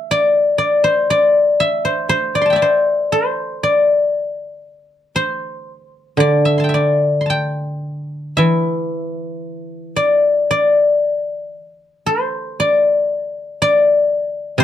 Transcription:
guzheng
Already playing: E5
0.11 D5
0.58 D5
0.84 C5
1.10 D5
1.60 E5
1.85 C5
2.09 C5
2.35 D5
2.41 C6
2.46 A5
2.50 E5 G5
2.56 D5
2.62 C5
3.12 C5
3.63 D5
5.16 C5
6.17 D3 D5
6.45 E5
6.58 A5 C6
6.64 G5
6.69 E5
6.74 D5
7.21 C6
7.26 A5
7.30 G5
8.37 E3 E5
9.96 D5
10.51 D5
12.06 C5
12.60 D5
13.62 D5
14.58 C3 C5

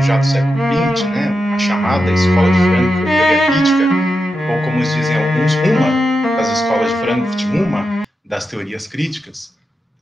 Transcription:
cello
Already playing: C#3
0.58 A#3
1.00 G#3
1.83 F#2 F#3
3.08 D#4
3.48 C#4
3.90 F#3
4.37 D#3
5.75 C4
6.24 A#3
7.23 G#3

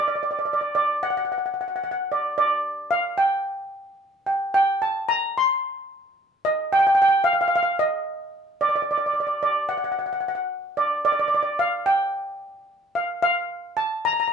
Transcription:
steel pan
0.00 D5
0.08 D5
0.15 D5
0.23 D5
0.31 D5
0.39 D5
0.45 D5
0.53 D5
0.61 D5
0.75 D5
1.03 F#5
1.10 F#5
1.17 F#5
1.25 F#5
1.32 F#5
1.38 F#5
1.46 F#5
1.54 F#5
1.61 F#5
1.68 F#5
1.76 F#5
1.84 F#5
1.91 F#5
2.12 D5
2.38 D5
2.91 F5
3.18 G5
4.26 G5
4.54 G5
4.82 A5
5.09 A#5
5.38 C6
6.45 D#5
6.73 G5
6.79 G5
6.87 G5
6.95 G5
7.02 G5
7.09 G5
7.24 F5
7.33 F5
7.41 F5
7.48 F5
7.56 F5
7.63 F5
7.79 D#5
8.61 D5
8.69 D5
8.76 D5
8.82 D5
8.91 D5
8.98 D5
9.06 D5
9.14 D5
9.20 D5
9.27 D5
9.43 D5
9.69 F#5
9.78 F#5
9.84 F#5
9.92 F#5
9.99 F#5
10.06 F#5
10.13 F#5
10.20 F#5
10.28 F#5
10.35 F#5
10.77 D5
11.05 D5
11.12 D5
11.19 D5
11.28 D5
11.34 D5
11.43 D5
11.59 F5
11.86 G5
12.95 F5
13.22 F5
13.77 A5
14.05 A#5
14.13 A#5
14.20 A#5
14.28 A#5

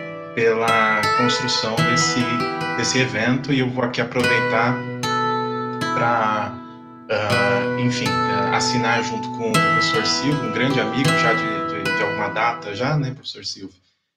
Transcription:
guzheng
Already playing: E3 D4 E4 G4 D5 E5
0.68 E5
1.03 A4
1.25 B4
1.77 E3 E5
2.00 B3
2.20 E4
2.40 G4
2.61 B4
4.19 B2
4.24 B4
5.03 A4
5.81 E4
7.30 B2 B4
8.06 A4
9.54 E3 E5
9.94 B3
10.31 E4
10.70 G4
11.04 E3 E5
11.85 B4

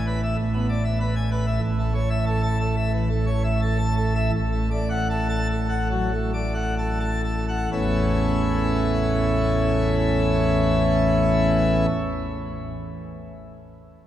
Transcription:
pipe organ
Already playing: A1 A2
0.07 B4
0.23 E5
0.37 A1 A2
0.53 B3
0.69 D5
0.84 E5
1.00 B4
1.16 G#5
1.31 B4
1.46 E5
1.63 A1 A2
1.79 A3
1.95 C#5
2.10 E5
2.26 A4
2.42 A5
2.60 A4
2.77 E5
2.93 E3
3.09 A3
3.27 C#5
3.44 E5
3.62 A4
3.78 A5
3.97 A4
4.15 E5
4.33 A1 A2
4.52 A3
4.71 D5
4.90 F#5
5.10 A4
5.29 A5
5.49 A4
5.69 F#5
5.91 F#3
6.12 A3
6.33 D5
6.54 F#5
6.78 A4
7.00 A5
7.24 A4
7.49 F#5
7.72 A1 E2 E3 A3 C#4 E4

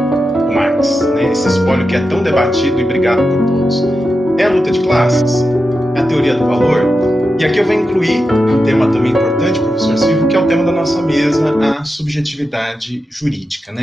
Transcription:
felt piano
Already playing: D3 B3 C#5
0.12 D4 D5
0.34 E4 E5
0.55 D4 D5
0.78 C#4 C#5
1.01 D4 A4
1.23 B3 B4
1.45 F#2 A#4
1.68 A#3
1.91 F#4
2.13 G4
2.32 F#4 C#5
2.54 E4
2.75 F#4
2.96 F#3
3.18 C#3 C#5
3.39 A#3
3.61 F#4
3.83 G4
4.05 F#4
4.27 E4
4.49 F#4
4.69 F#3
4.90 B2 D5
5.12 D4
5.34 F#4
5.55 G4
5.76 F#4
5.97 E4
6.19 F#4
6.40 B3
6.60 F#3 B4
6.83 D4
7.02 F#4
7.23 G4
7.45 F#4
7.66 E4
7.86 F#4
8.08 B3
8.29 A2 A4
8.50 C#4
8.72 E4
8.94 F#4
9.15 E4 C#5
9.38 D4
9.59 E4
9.81 A3
10.02 E3 C#5
10.22 C#4
10.44 E4
10.66 F#4
10.88 E4
11.09 D4
11.32 E4 A4
11.55 A3

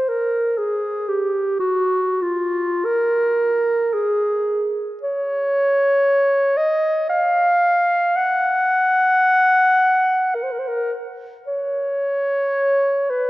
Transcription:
clarinet
0.08 A#4
0.58 G#4
1.08 G4
1.60 F#4
2.22 F4
2.85 A#4
3.94 G#4
5.03 C#5
6.57 D#5
7.09 F5
8.16 F#5
10.35 A#4
10.43 C5
10.52 A#4
10.59 C5
10.67 A#4
11.47 C#5
13.10 B4

